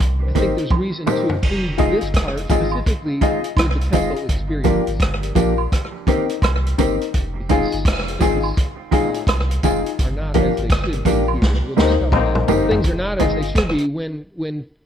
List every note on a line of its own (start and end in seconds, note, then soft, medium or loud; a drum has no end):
0.00 0.31 C2 loud
0.00 kick loud
0.00 closed hi-hat medium
0.22 0.28 A#4 soft
0.22 0.28 C5 soft
0.35 0.55 G#1 medium
0.35 0.52 D#3 medium
0.35 0.52 A#3 medium
0.35 0.52 C4 medium
0.35 0.59 D#4 medium
0.35 0.53 G4 loud
0.35 0.59 A#4 medium
0.35 0.60 C5 loud
0.35 kick medium
0.35 closed hi-hat medium
0.35 tambourine soft
0.58 closed hi-hat medium
0.70 kick loud
0.70 high tom medium
0.70 high woodblock medium
1.07 1.23 D#3 medium
1.07 1.24 A#3 medium
1.07 1.24 C4 medium
1.07 1.31 D#4 medium
1.07 1.24 G4 medium
1.07 1.31 A#4 medium
1.07 1.31 C5 loud
1.07 mid tom medium
1.07 tambourine medium
1.29 floor tom medium
1.43 1.94 F1 loud
1.43 kick loud
1.43 crash medium
1.78 1.95 D#3 medium
1.78 1.95 G#3 medium
1.78 1.96 C4 medium
1.78 2.02 F4 medium
1.78 1.96 F4 medium
1.78 2.02 G#4 medium
1.78 2.03 D#5 loud
1.78 kick medium
1.78 closed hi-hat medium
1.78 tambourine soft
2.01 2.13 G1 loud
2.01 closed hi-hat soft
2.14 2.45 F1 medium
2.14 kick loud
2.14 cross-stick loud
2.14 closed hi-hat medium
2.37 2.42 G#4 soft
2.37 2.42 D#5 soft
2.37 closed hi-hat medium
2.50 2.81 G#1 medium
2.50 2.67 D#3 medium
2.50 2.67 G#3 medium
2.50 2.67 C4 loud
2.50 2.74 F4 medium
2.50 2.67 F4 medium
2.50 2.74 G#4 medium
2.50 2.74 D#5 loud
2.50 kick loud
2.50 closed hi-hat medium
2.50 tambourine medium
2.72 high woodblock medium
2.86 kick loud
2.86 closed hi-hat medium
3.21 3.38 D#3 medium
3.21 3.38 G#3 medium
3.21 3.38 C4 medium
3.21 3.45 F4 medium
3.21 3.39 F4 medium
3.21 3.46 G#4 medium
3.21 3.46 D#5 loud
3.21 kick loud
3.21 closed hi-hat medium
3.21 tambourine soft
3.44 closed hi-hat medium
3.57 3.88 C2 loud
3.57 kick loud
3.57 cross-stick loud
3.57 closed hi-hat medium
3.57 high woodblock medium
3.81 closed hi-hat medium
3.93 4.13 F1 medium
3.93 4.09 D#3 medium
3.93 4.10 G#3 medium
3.93 4.10 C4 medium
3.93 4.17 F4 medium
3.93 4.10 F4 loud
3.93 4.17 G#4 medium
3.93 4.17 D#5 loud
3.93 kick medium
3.93 closed hi-hat medium
3.93 tambourine medium
4.16 closed hi-hat soft
4.29 4.80 G1 medium
4.29 kick medium
4.29 closed hi-hat medium
4.64 4.81 F3 medium
4.64 4.81 A#3 medium
4.64 4.81 D4 medium
4.64 4.88 F4 medium
4.64 4.88 G4 medium
4.64 4.82 G4 medium
4.64 4.89 A#4 loud
4.64 kick medium
4.64 closed hi-hat medium
4.64 tambourine soft
4.87 4.99 G#1 loud
4.87 closed hi-hat soft
5.00 5.31 G1 loud
5.00 kick loud
5.00 cross-stick loud
5.00 closed hi-hat medium
5.23 5.28 G4 soft
5.23 5.28 A#4 soft
5.23 closed hi-hat medium
5.35 5.67 A#1 medium
5.35 5.52 F3 medium
5.35 5.52 A#3 medium
5.35 5.53 D4 medium
5.35 5.59 F4 loud
5.35 5.60 G4 medium
5.35 5.53 G4 medium
5.35 5.60 A#4 loud
5.35 kick loud
5.35 closed hi-hat medium
5.35 tambourine medium
5.58 high woodblock medium
5.72 kick loud
5.72 cross-stick medium
5.72 closed hi-hat medium
6.07 6.23 D#3 medium
6.07 6.24 A#3 loud
6.07 6.31 C4 loud
6.07 6.24 C4 medium
6.07 6.31 D#4 medium
6.07 6.24 G4 loud
6.07 6.32 A#4 loud
6.07 kick medium
6.07 closed hi-hat medium
6.07 tambourine soft
6.29 closed hi-hat medium
6.42 6.74 C2 loud
6.42 kick loud
6.42 cross-stick loud
6.42 closed hi-hat medium
6.42 high woodblock medium
6.66 closed hi-hat medium
6.78 6.98 G1 medium
6.78 6.95 D#3 medium
6.78 6.95 A#3 medium
6.78 7.02 C4 loud
6.78 6.95 C4 medium
6.78 7.02 D#4 medium
6.78 6.96 G4 medium
6.78 7.03 A#4 loud
6.78 kick medium
6.78 closed hi-hat medium
6.78 tambourine medium
7.01 closed hi-hat soft
7.14 7.65 F1 loud
7.14 kick loud
7.14 closed hi-hat medium
7.49 7.66 D#3 medium
7.49 7.66 G#3 medium
7.49 7.66 C4 medium
7.49 7.74 D#4 loud
7.49 7.74 F4 medium
7.49 7.67 F4 loud
7.49 7.74 G#4 loud
7.49 kick medium
7.49 closed hi-hat medium
7.49 tambourine soft
7.72 7.84 G1 loud
7.72 closed hi-hat soft
7.85 8.16 F1 loud
7.85 kick loud
7.85 cross-stick loud
7.85 closed hi-hat medium
8.08 8.14 F4 soft
8.08 8.14 G#4 soft
8.08 closed hi-hat medium
8.21 8.52 G#1 loud
8.21 8.37 D#3 medium
8.21 8.37 G#3 medium
8.21 8.38 C4 loud
8.21 8.45 D#4 medium
8.21 8.45 F4 medium
8.21 8.38 F4 medium
8.21 8.45 G#4 loud
8.21 kick loud
8.21 closed hi-hat medium
8.21 tambourine medium
8.43 high woodblock medium
8.57 kick loud
8.57 closed hi-hat medium
8.91 9.08 D#3 medium
8.91 9.09 G#3 medium
8.91 9.09 C4 medium
8.91 9.16 D#4 loud
8.91 9.16 F4 medium
8.91 9.09 F4 medium
8.91 9.16 G#4 loud
8.91 kick medium
8.91 closed hi-hat medium
8.91 tambourine soft
9.14 closed hi-hat medium
9.27 9.59 C2 loud
9.27 kick loud
9.27 cross-stick loud
9.27 closed hi-hat loud
9.27 high woodblock medium
9.51 closed hi-hat medium
9.63 9.83 F1 medium
9.63 9.80 D#3 medium
9.63 9.80 G#3 medium
9.63 9.81 C4 medium
9.63 9.87 D#4 loud
9.63 9.88 F4 medium
9.63 9.81 F4 medium
9.63 9.88 G#4 loud
9.63 kick medium
9.63 closed hi-hat medium
9.63 tambourine medium
9.86 closed hi-hat soft
9.99 10.50 G1 loud
9.99 kick loud
9.99 closed hi-hat medium
10.34 10.51 F3 medium
10.34 10.51 A#3 medium
10.34 10.52 D4 medium
10.34 10.58 F4 medium
10.34 10.58 G4 medium
10.34 10.52 G4 medium
10.34 10.59 A#4 loud
10.34 kick medium
10.34 closed hi-hat medium
10.34 tambourine soft
10.57 10.69 G#1 medium
10.57 closed hi-hat soft
10.70 11.01 G1 loud
10.70 kick loud
10.70 cross-stick loud
10.70 closed hi-hat medium
10.93 10.98 G4 soft
10.93 10.98 A#4 soft
10.93 closed hi-hat medium
11.05 11.37 A#1 loud
11.05 11.22 F3 medium
11.05 11.22 A#3 medium
11.05 11.23 D4 medium
11.05 11.30 F4 medium
11.05 11.30 G4 medium
11.05 11.23 G4 medium
11.05 11.30 A#4 loud
11.05 kick loud
11.05 closed hi-hat medium
11.05 tambourine medium
11.28 high woodblock medium
11.42 11.62 C2 loud
11.42 kick loud
11.42 snare medium
11.77 11.97 D2 loud
11.77 11.93 G3 medium
11.77 11.96 A#3 medium
11.77 11.94 A#3 medium
11.77 11.96 C4 medium
11.77 12.01 D#4 medium
11.77 11.96 D#4 medium
11.77 11.94 D#4 medium
11.77 11.94 G4 medium
11.77 12.01 A#4 medium
11.77 12.01 C5 loud
11.77 snare medium
11.77 tambourine soft
12.00 12.11 C2 medium
12.12 12.44 A#1 medium
12.12 12.80 A#3 medium
12.12 12.80 C4 loud
12.12 12.80 D#4 loud
12.12 kick loud
12.12 mid tom medium
12.12 high woodblock medium
12.35 mid tom medium
12.48 12.80 G1 medium
12.48 12.65 G3 medium
12.48 12.65 A#3 medium
12.48 12.72 D#4 medium
12.48 12.65 D#4 medium
12.48 12.65 G4 medium
12.48 12.73 A#4 medium
12.48 12.73 C5 loud
12.48 floor tom loud
12.48 tambourine medium
12.71 floor tom medium
12.84 13.16 F1 loud
12.84 kick loud
12.84 closed hi-hat medium
13.19 13.52 G1 loud
13.19 13.36 D#3 medium
13.19 13.36 G#3 medium
13.19 13.36 C4 medium
13.19 13.44 F4 medium
13.19 13.37 F4 medium
13.19 13.44 G#4 medium
13.19 13.44 D#5 loud
13.19 kick medium
13.19 closed hi-hat medium
13.42 closed hi-hat soft
13.55 13.75 F1 loud
13.55 kick loud
13.55 cross-stick loud
13.55 closed hi-hat medium
13.78 closed hi-hat medium